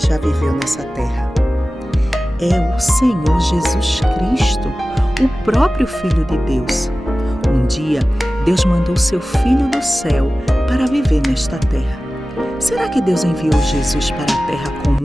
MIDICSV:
0, 0, Header, 1, 8, 480
1, 0, Start_track
1, 0, Key_signature, -4, "minor"
1, 0, Tempo, 759494
1, 863, Time_signature, 4, 2, 24, 8
1, 9471, End_track
2, 0, Start_track
2, 0, Title_t, "Grand piano"
2, 0, Program_c, 0, 0
2, 1348, Note_on_c, 0, 75, 94
2, 1402, Note_off_c, 0, 75, 0
2, 1591, Note_on_c, 0, 77, 92
2, 1829, Note_on_c, 0, 84, 94
2, 1834, Note_off_c, 0, 77, 0
2, 2049, Note_off_c, 0, 84, 0
2, 2071, Note_on_c, 0, 82, 93
2, 2253, Note_off_c, 0, 82, 0
2, 2262, Note_on_c, 0, 82, 70
2, 2305, Note_off_c, 0, 82, 0
2, 2310, Note_on_c, 0, 80, 93
2, 2530, Note_off_c, 0, 80, 0
2, 2551, Note_on_c, 0, 78, 87
2, 2790, Note_on_c, 0, 80, 96
2, 2794, Note_off_c, 0, 78, 0
2, 3029, Note_on_c, 0, 79, 91
2, 3034, Note_off_c, 0, 80, 0
2, 3509, Note_on_c, 0, 75, 84
2, 3520, Note_off_c, 0, 79, 0
2, 3730, Note_off_c, 0, 75, 0
2, 3749, Note_on_c, 0, 75, 76
2, 4441, Note_off_c, 0, 75, 0
2, 5188, Note_on_c, 0, 70, 86
2, 5426, Note_on_c, 0, 72, 89
2, 5433, Note_off_c, 0, 70, 0
2, 5907, Note_on_c, 0, 79, 106
2, 5919, Note_off_c, 0, 72, 0
2, 6145, Note_on_c, 0, 77, 96
2, 6152, Note_off_c, 0, 79, 0
2, 6599, Note_off_c, 0, 77, 0
2, 6626, Note_on_c, 0, 75, 90
2, 8040, Note_off_c, 0, 75, 0
2, 8072, Note_on_c, 0, 79, 89
2, 8553, Note_on_c, 0, 80, 108
2, 8562, Note_off_c, 0, 79, 0
2, 9031, Note_on_c, 0, 82, 110
2, 9043, Note_off_c, 0, 80, 0
2, 9471, Note_off_c, 0, 82, 0
2, 9471, End_track
3, 0, Start_track
3, 0, Title_t, "Nylon-string guitar"
3, 0, Program_c, 1, 24
3, 24, Note_on_c, 1, 73, 74
3, 27, Note_on_c, 1, 70, 59
3, 138, Note_off_c, 1, 73, 0
3, 139, Note_off_c, 1, 70, 0
3, 143, Note_on_c, 1, 72, 78
3, 146, Note_on_c, 1, 68, 69
3, 257, Note_off_c, 1, 72, 0
3, 259, Note_off_c, 1, 68, 0
3, 262, Note_on_c, 1, 70, 77
3, 266, Note_on_c, 1, 67, 70
3, 374, Note_off_c, 1, 67, 0
3, 377, Note_off_c, 1, 70, 0
3, 381, Note_on_c, 1, 67, 77
3, 385, Note_on_c, 1, 63, 68
3, 496, Note_off_c, 1, 67, 0
3, 498, Note_off_c, 1, 63, 0
3, 501, Note_on_c, 1, 68, 75
3, 504, Note_on_c, 1, 65, 61
3, 844, Note_off_c, 1, 68, 0
3, 846, Note_off_c, 1, 65, 0
3, 9471, End_track
4, 0, Start_track
4, 0, Title_t, "Felt piano"
4, 0, Program_c, 2, 0
4, 0, Control_c, 2, 64, 127
4, 0, Note_on_c, 2, 58, 72
4, 0, Note_on_c, 2, 61, 67
4, 0, Note_on_c, 2, 63, 66
4, 0, Note_on_c, 2, 68, 64
4, 0, Note_on_c, 2, 73, 77
4, 147, Note_on_c, 2, 87, 60
4, 259, Note_off_c, 2, 87, 0
4, 266, Note_on_c, 2, 85, 68
4, 379, Note_off_c, 2, 85, 0
4, 385, Note_on_c, 2, 84, 66
4, 612, Note_off_c, 2, 84, 0
4, 625, Note_on_c, 2, 82, 64
4, 738, Note_off_c, 2, 82, 0
4, 744, Note_on_c, 2, 80, 59
4, 855, Note_off_c, 2, 58, 0
4, 855, Note_on_c, 2, 58, 81
4, 860, Note_on_c, 2, 60, 76
4, 865, Note_off_c, 2, 63, 0
4, 865, Note_on_c, 2, 63, 76
4, 869, Note_on_c, 2, 67, 76
4, 871, Control_c, 2, 64, 0
4, 873, Note_on_c, 2, 72, 87
4, 875, Note_off_c, 2, 68, 0
4, 877, Note_off_c, 2, 61, 0
4, 877, Note_off_c, 2, 73, 0
4, 972, Note_off_c, 2, 80, 0
4, 979, Control_c, 2, 64, 127
4, 1725, Note_off_c, 2, 58, 0
4, 1728, Note_off_c, 2, 60, 0
4, 1730, Note_off_c, 2, 63, 0
4, 1732, Note_off_c, 2, 67, 0
4, 1734, Note_off_c, 2, 72, 0
4, 2053, Note_on_c, 2, 58, 68
4, 2056, Note_on_c, 2, 60, 61
4, 2062, Note_on_c, 2, 63, 63
4, 2065, Note_on_c, 2, 67, 60
4, 2070, Note_on_c, 2, 75, 79
4, 2284, Note_off_c, 2, 58, 0
4, 2289, Note_off_c, 2, 63, 0
4, 2293, Note_on_c, 2, 58, 77
4, 2299, Note_on_c, 2, 63, 72
4, 2300, Note_off_c, 2, 60, 0
4, 2302, Note_on_c, 2, 64, 71
4, 2304, Note_off_c, 2, 67, 0
4, 2307, Note_off_c, 2, 75, 0
4, 2307, Note_on_c, 2, 68, 69
4, 2311, Note_on_c, 2, 72, 86
4, 2312, Control_c, 2, 64, 0
4, 2424, Control_c, 2, 64, 127
4, 2515, Note_off_c, 2, 58, 0
4, 2517, Note_off_c, 2, 63, 0
4, 2519, Note_off_c, 2, 64, 0
4, 2521, Note_off_c, 2, 68, 0
4, 2524, Note_off_c, 2, 72, 0
4, 2533, Note_on_c, 2, 58, 68
4, 2538, Note_on_c, 2, 63, 57
4, 2541, Note_on_c, 2, 64, 60
4, 2546, Note_on_c, 2, 68, 59
4, 2550, Note_on_c, 2, 72, 71
4, 2755, Note_off_c, 2, 58, 0
4, 2757, Note_off_c, 2, 63, 0
4, 2759, Note_off_c, 2, 64, 0
4, 2761, Note_off_c, 2, 68, 0
4, 2763, Note_off_c, 2, 72, 0
4, 2773, Note_on_c, 2, 56, 71
4, 2778, Note_on_c, 2, 63, 65
4, 2783, Note_on_c, 2, 65, 67
4, 2787, Note_on_c, 2, 55, 65
4, 2791, Note_on_c, 2, 72, 74
4, 2792, Control_c, 2, 64, 0
4, 2913, Control_c, 2, 64, 127
4, 3644, Note_off_c, 2, 56, 0
4, 3646, Note_off_c, 2, 63, 0
4, 3649, Note_off_c, 2, 65, 0
4, 3651, Note_off_c, 2, 55, 0
4, 3653, Note_off_c, 2, 72, 0
4, 3975, Note_on_c, 2, 56, 69
4, 3979, Note_on_c, 2, 63, 63
4, 3984, Note_on_c, 2, 65, 65
4, 3988, Note_on_c, 2, 67, 65
4, 3992, Note_on_c, 2, 70, 81
4, 4215, Note_off_c, 2, 63, 0
4, 4216, Note_on_c, 2, 57, 80
4, 4219, Note_off_c, 2, 56, 0
4, 4219, Note_off_c, 2, 65, 0
4, 4219, Note_on_c, 2, 61, 69
4, 4224, Note_on_c, 2, 63, 71
4, 4226, Note_off_c, 2, 67, 0
4, 4228, Note_off_c, 2, 70, 0
4, 4228, Note_on_c, 2, 65, 75
4, 4232, Control_c, 2, 64, 0
4, 4233, Note_on_c, 2, 72, 84
4, 4348, Control_c, 2, 64, 127
4, 4436, Note_off_c, 2, 57, 0
4, 4438, Note_off_c, 2, 61, 0
4, 4440, Note_off_c, 2, 63, 0
4, 4442, Note_off_c, 2, 65, 0
4, 4445, Note_off_c, 2, 72, 0
4, 4457, Note_on_c, 2, 57, 78
4, 4461, Note_on_c, 2, 61, 71
4, 4465, Note_on_c, 2, 63, 72
4, 4469, Note_on_c, 2, 65, 68
4, 4474, Note_on_c, 2, 69, 84
4, 4676, Note_off_c, 2, 57, 0
4, 4679, Note_off_c, 2, 61, 0
4, 4681, Note_off_c, 2, 63, 0
4, 4683, Note_off_c, 2, 65, 0
4, 4685, Note_off_c, 2, 69, 0
4, 4695, Note_on_c, 2, 58, 88
4, 4699, Note_on_c, 2, 61, 77
4, 4705, Note_on_c, 2, 65, 77
4, 4708, Note_on_c, 2, 68, 76
4, 4712, Control_c, 2, 64, 0
4, 4713, Note_on_c, 2, 72, 91
4, 4828, Control_c, 2, 64, 127
4, 5565, Note_off_c, 2, 58, 0
4, 5567, Note_off_c, 2, 61, 0
4, 5570, Note_off_c, 2, 65, 0
4, 5572, Note_off_c, 2, 68, 0
4, 5574, Note_off_c, 2, 72, 0
4, 5898, Note_on_c, 2, 58, 70
4, 5901, Note_on_c, 2, 61, 63
4, 5907, Note_on_c, 2, 65, 64
4, 5910, Note_on_c, 2, 68, 67
4, 5915, Note_on_c, 2, 73, 79
4, 6333, Note_off_c, 2, 58, 0
4, 6335, Note_off_c, 2, 61, 0
4, 6338, Note_off_c, 2, 65, 0
4, 6340, Note_off_c, 2, 68, 0
4, 6342, Note_off_c, 2, 73, 0
4, 6375, Note_on_c, 2, 58, 63
4, 6380, Note_on_c, 2, 61, 59
4, 6385, Note_on_c, 2, 65, 60
4, 6389, Note_on_c, 2, 68, 57
4, 6393, Note_on_c, 2, 75, 71
4, 6596, Note_off_c, 2, 58, 0
4, 6598, Note_off_c, 2, 61, 0
4, 6600, Note_off_c, 2, 65, 0
4, 6603, Note_off_c, 2, 68, 0
4, 6605, Note_off_c, 2, 75, 0
4, 6617, Note_on_c, 2, 58, 70
4, 6621, Note_on_c, 2, 60, 65
4, 6627, Note_on_c, 2, 62, 54
4, 6631, Note_on_c, 2, 67, 67
4, 6632, Control_c, 2, 64, 0
4, 6635, Note_on_c, 2, 72, 79
4, 6666, Note_off_c, 2, 62, 0
4, 6668, Note_on_c, 2, 63, 65
4, 6761, Control_c, 2, 64, 127
4, 7486, Note_off_c, 2, 58, 0
4, 7488, Note_off_c, 2, 60, 0
4, 7493, Note_off_c, 2, 67, 0
4, 7495, Note_off_c, 2, 72, 0
4, 7511, Note_off_c, 2, 63, 0
4, 7815, Note_on_c, 2, 58, 85
4, 7820, Note_on_c, 2, 60, 78
4, 7824, Note_on_c, 2, 63, 74
4, 7828, Note_on_c, 2, 67, 78
4, 7833, Note_on_c, 2, 70, 93
4, 8252, Note_off_c, 2, 58, 0
4, 8254, Note_off_c, 2, 60, 0
4, 8256, Note_off_c, 2, 63, 0
4, 8259, Note_off_c, 2, 67, 0
4, 8261, Note_off_c, 2, 70, 0
4, 8297, Note_on_c, 2, 58, 81
4, 8302, Note_on_c, 2, 60, 66
4, 8306, Note_on_c, 2, 63, 69
4, 8310, Note_on_c, 2, 67, 69
4, 8315, Note_on_c, 2, 75, 84
4, 8517, Note_off_c, 2, 58, 0
4, 8519, Note_off_c, 2, 60, 0
4, 8521, Note_off_c, 2, 63, 0
4, 8523, Note_off_c, 2, 67, 0
4, 8526, Note_off_c, 2, 75, 0
4, 8538, Note_on_c, 2, 56, 77
4, 8543, Note_on_c, 2, 60, 68
4, 8547, Note_on_c, 2, 63, 72
4, 8550, Control_c, 2, 64, 0
4, 8551, Note_on_c, 2, 65, 65
4, 8555, Note_on_c, 2, 72, 85
4, 8652, Control_c, 2, 64, 127
4, 9407, Note_off_c, 2, 56, 0
4, 9409, Note_off_c, 2, 60, 0
4, 9411, Note_off_c, 2, 63, 0
4, 9413, Note_off_c, 2, 65, 0
4, 9415, Note_off_c, 2, 72, 0
4, 9471, End_track
5, 0, Start_track
5, 0, Title_t, "Analog synth pad"
5, 0, Program_c, 3, 89
5, 0, Note_on_c, 3, 51, 80
5, 0, Note_on_c, 3, 58, 73
5, 0, Note_on_c, 3, 61, 86
5, 0, Note_on_c, 3, 68, 87
5, 836, Note_off_c, 3, 58, 0
5, 837, Note_off_c, 3, 61, 0
5, 843, Note_off_c, 3, 51, 0
5, 843, Note_off_c, 3, 68, 0
5, 859, Note_on_c, 3, 48, 78
5, 860, Note_on_c, 3, 58, 74
5, 861, Note_on_c, 3, 55, 76
5, 861, Note_on_c, 3, 75, 85
5, 2288, Note_off_c, 3, 55, 0
5, 2301, Note_on_c, 3, 52, 85
5, 2301, Note_on_c, 3, 56, 74
5, 2762, Note_off_c, 3, 48, 0
5, 2763, Note_off_c, 3, 58, 0
5, 2777, Note_off_c, 3, 52, 0
5, 2777, Note_on_c, 3, 53, 80
5, 2777, Note_on_c, 3, 72, 88
5, 2778, Note_off_c, 3, 56, 0
5, 2778, Note_on_c, 3, 65, 74
5, 4206, Note_off_c, 3, 65, 0
5, 4206, Note_off_c, 3, 72, 0
5, 4220, Note_on_c, 3, 57, 69
5, 4677, Note_off_c, 3, 75, 0
5, 4681, Note_off_c, 3, 53, 0
5, 4697, Note_off_c, 3, 57, 0
5, 4697, Note_on_c, 3, 61, 86
5, 4698, Note_on_c, 3, 58, 74
5, 4699, Note_on_c, 3, 56, 82
5, 6601, Note_off_c, 3, 61, 0
5, 6602, Note_off_c, 3, 56, 0
5, 6621, Note_on_c, 3, 48, 77
5, 6621, Note_on_c, 3, 55, 75
5, 6621, Note_on_c, 3, 63, 87
5, 8516, Note_off_c, 3, 58, 0
5, 8523, Note_off_c, 3, 48, 0
5, 8523, Note_off_c, 3, 55, 0
5, 8523, Note_off_c, 3, 63, 0
5, 8544, Note_on_c, 3, 60, 78
5, 8545, Note_on_c, 3, 53, 81
5, 8545, Note_on_c, 3, 63, 77
5, 8545, Note_on_c, 3, 68, 98
5, 9471, Note_off_c, 3, 53, 0
5, 9471, Note_off_c, 3, 60, 0
5, 9471, Note_off_c, 3, 63, 0
5, 9471, Note_off_c, 3, 68, 0
5, 9471, End_track
6, 0, Start_track
6, 0, Title_t, "Analog synth bass"
6, 0, Program_c, 4, 38
6, 144, Note_on_c, 4, 39, 95
6, 330, Note_off_c, 4, 39, 0
6, 624, Note_on_c, 4, 34, 94
6, 810, Note_off_c, 4, 34, 0
6, 863, Note_on_c, 4, 36, 96
6, 1049, Note_off_c, 4, 36, 0
6, 1223, Note_on_c, 4, 32, 85
6, 1503, Note_off_c, 4, 32, 0
6, 1584, Note_on_c, 4, 34, 90
6, 1770, Note_off_c, 4, 34, 0
6, 2064, Note_on_c, 4, 36, 92
6, 2250, Note_off_c, 4, 36, 0
6, 2303, Note_on_c, 4, 36, 99
6, 2490, Note_off_c, 4, 36, 0
6, 2542, Note_on_c, 4, 30, 91
6, 2729, Note_off_c, 4, 30, 0
6, 2783, Note_on_c, 4, 29, 102
6, 2970, Note_off_c, 4, 29, 0
6, 3143, Note_on_c, 4, 29, 86
6, 3423, Note_off_c, 4, 29, 0
6, 3503, Note_on_c, 4, 31, 87
6, 3690, Note_off_c, 4, 31, 0
6, 3983, Note_on_c, 4, 32, 96
6, 4169, Note_off_c, 4, 32, 0
6, 4224, Note_on_c, 4, 29, 104
6, 4410, Note_off_c, 4, 29, 0
6, 4463, Note_on_c, 4, 33, 86
6, 4650, Note_off_c, 4, 33, 0
6, 4703, Note_on_c, 4, 34, 105
6, 4889, Note_off_c, 4, 34, 0
6, 5063, Note_on_c, 4, 32, 90
6, 5343, Note_off_c, 4, 32, 0
6, 5424, Note_on_c, 4, 34, 84
6, 5610, Note_off_c, 4, 34, 0
6, 5904, Note_on_c, 4, 36, 88
6, 6090, Note_off_c, 4, 36, 0
6, 6383, Note_on_c, 4, 34, 93
6, 6569, Note_off_c, 4, 34, 0
6, 6624, Note_on_c, 4, 36, 105
6, 6810, Note_off_c, 4, 36, 0
6, 6985, Note_on_c, 4, 32, 89
6, 7264, Note_off_c, 4, 32, 0
6, 7345, Note_on_c, 4, 34, 88
6, 7531, Note_off_c, 4, 34, 0
6, 8543, Note_on_c, 4, 29, 103
6, 8916, Note_off_c, 4, 29, 0
6, 9264, Note_on_c, 4, 32, 51
6, 9312, Note_off_c, 4, 32, 0
6, 9383, Note_on_c, 4, 32, 84
6, 9471, Note_off_c, 4, 32, 0
6, 9471, End_track
7, 0, Start_track
7, 0, Title_t, "Downlifter"
7, 0, Program_c, 5, 103
7, 8544, Note_on_c, 5, 60, 78
7, 9471, Note_off_c, 5, 60, 0
7, 9471, End_track
8, 0, Start_track
8, 0, Title_t, "Drums"
8, 22, Note_on_c, 9, 36, 101
8, 86, Note_off_c, 9, 36, 0
8, 391, Note_on_c, 9, 26, 106
8, 454, Note_off_c, 9, 26, 0
8, 863, Note_on_c, 9, 36, 96
8, 926, Note_off_c, 9, 36, 0
8, 1223, Note_on_c, 9, 36, 82
8, 1286, Note_off_c, 9, 36, 0
8, 1346, Note_on_c, 9, 26, 100
8, 1409, Note_off_c, 9, 26, 0
8, 1583, Note_on_c, 9, 36, 89
8, 1647, Note_off_c, 9, 36, 0
8, 1824, Note_on_c, 9, 36, 90
8, 1887, Note_off_c, 9, 36, 0
8, 2063, Note_on_c, 9, 36, 99
8, 2127, Note_off_c, 9, 36, 0
8, 2310, Note_on_c, 9, 26, 111
8, 2373, Note_off_c, 9, 26, 0
8, 2542, Note_on_c, 9, 36, 90
8, 2605, Note_off_c, 9, 36, 0
8, 2782, Note_on_c, 9, 36, 100
8, 2846, Note_off_c, 9, 36, 0
8, 3142, Note_on_c, 9, 36, 86
8, 3206, Note_off_c, 9, 36, 0
8, 3266, Note_on_c, 9, 26, 106
8, 3329, Note_off_c, 9, 26, 0
8, 3503, Note_on_c, 9, 36, 94
8, 3566, Note_off_c, 9, 36, 0
8, 3862, Note_on_c, 9, 36, 96
8, 3925, Note_off_c, 9, 36, 0
8, 4230, Note_on_c, 9, 26, 105
8, 4293, Note_off_c, 9, 26, 0
8, 4703, Note_on_c, 9, 36, 93
8, 4766, Note_off_c, 9, 36, 0
8, 5063, Note_on_c, 9, 36, 82
8, 5126, Note_off_c, 9, 36, 0
8, 5187, Note_on_c, 9, 26, 100
8, 5250, Note_off_c, 9, 26, 0
8, 5424, Note_on_c, 9, 36, 97
8, 5487, Note_off_c, 9, 36, 0
8, 5664, Note_on_c, 9, 36, 85
8, 5727, Note_off_c, 9, 36, 0
8, 5904, Note_on_c, 9, 36, 102
8, 5968, Note_off_c, 9, 36, 0
8, 6150, Note_on_c, 9, 26, 110
8, 6214, Note_off_c, 9, 26, 0
8, 6383, Note_on_c, 9, 36, 87
8, 6446, Note_off_c, 9, 36, 0
8, 6624, Note_on_c, 9, 36, 100
8, 6624, Note_on_c, 9, 42, 67
8, 6687, Note_off_c, 9, 36, 0
8, 6688, Note_off_c, 9, 42, 0
8, 6868, Note_on_c, 9, 42, 66
8, 6931, Note_off_c, 9, 42, 0
8, 6984, Note_on_c, 9, 36, 92
8, 7048, Note_off_c, 9, 36, 0
8, 7105, Note_on_c, 9, 42, 74
8, 7108, Note_on_c, 9, 26, 107
8, 7168, Note_off_c, 9, 42, 0
8, 7171, Note_off_c, 9, 26, 0
8, 7343, Note_on_c, 9, 42, 64
8, 7345, Note_on_c, 9, 36, 89
8, 7407, Note_off_c, 9, 42, 0
8, 7409, Note_off_c, 9, 36, 0
8, 8544, Note_on_c, 9, 36, 108
8, 8545, Note_on_c, 9, 49, 99
8, 8546, Note_on_c, 9, 42, 72
8, 8607, Note_off_c, 9, 36, 0
8, 8608, Note_off_c, 9, 49, 0
8, 8609, Note_off_c, 9, 42, 0
8, 8789, Note_on_c, 9, 42, 75
8, 8852, Note_off_c, 9, 42, 0
8, 9025, Note_on_c, 9, 42, 76
8, 9028, Note_on_c, 9, 38, 112
8, 9088, Note_off_c, 9, 42, 0
8, 9091, Note_off_c, 9, 38, 0
8, 9262, Note_on_c, 9, 42, 62
8, 9326, Note_off_c, 9, 42, 0
8, 9383, Note_on_c, 9, 36, 77
8, 9447, Note_off_c, 9, 36, 0
8, 9471, End_track
0, 0, End_of_file